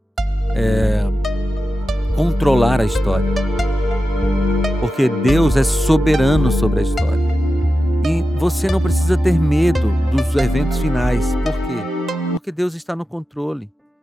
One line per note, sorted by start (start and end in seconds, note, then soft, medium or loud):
0.18 0.79 G1 loud
0.18 6.95 G3 medium
0.18 10.35 D4 medium
0.18 10.35 F4 medium
0.18 6.95 A4 medium
0.18 6.95 A#4 medium
0.18 0.58 F5 loud
0.82 1.84 G1 loud
1.25 1.45 D#5 medium
1.88 2.09 G1 loud
1.88 2.28 D5 loud
2.09 2.91 G1 loud
2.95 3.56 G1 loud
2.95 3.35 C5 medium
3.36 3.57 D5 medium
3.58 4.20 G1 loud
3.58 3.99 F5 loud
4.22 4.83 G1 loud
4.64 4.85 D#5 medium
5.28 5.49 G1 loud
5.28 5.68 D5 loud
5.50 6.32 G1 loud
6.14 6.95 G5 medium
6.35 6.96 G1 loud
6.97 7.60 D2 loud
6.97 12.37 C4 medium
6.97 7.38 F5 loud
7.63 8.65 D2 medium
8.05 8.25 D#5 medium
8.69 8.89 D2 loud
8.69 9.09 D5 loud
8.90 9.72 D2 loud
9.75 10.37 D2 loud
9.75 10.15 C5 medium
10.18 10.38 D5 medium
10.39 11.01 F1 loud
10.39 12.37 F3 medium
10.39 12.37 D#4 medium
10.39 12.37 G4 medium
10.39 12.37 A4 medium
10.39 10.79 F5 loud
11.03 11.64 F1 loud
11.46 11.66 D#5 medium
12.08 12.37 C5 loud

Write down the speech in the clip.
é, controlar a história, porque Deus é soberano sobre a história. E você não precisa ter medo dos eventos finais. Por quê? Porque Deus está no controle.